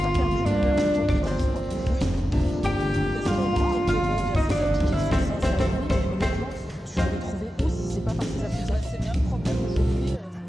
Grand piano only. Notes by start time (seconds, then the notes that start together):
0.15 C3 F3 A#3 F4
0.45 C3 F3 A#3 D4
1.08 C3 F3 A#3 F4
2.32 C3 F3 A#3 D4
2.94 C3 F3 A#3 D4
3.57 C3 F3 A#3 D4
4.81 D3 G3 C4 E4
5.12 G3 A3 C4
5.43 G3 A3 C4
5.60 G3 A3 C4
5.90 G3 A3 C4
6.21 G3 A3 C4
6.98 F3 A#3 C4
7.59 G3 C4 F4 A4
8.38 E5
8.53 F5
8.72 D#5
8.85 E5
9.46 G3 C4 F4 C5
9.77 G3 C4 F4 A4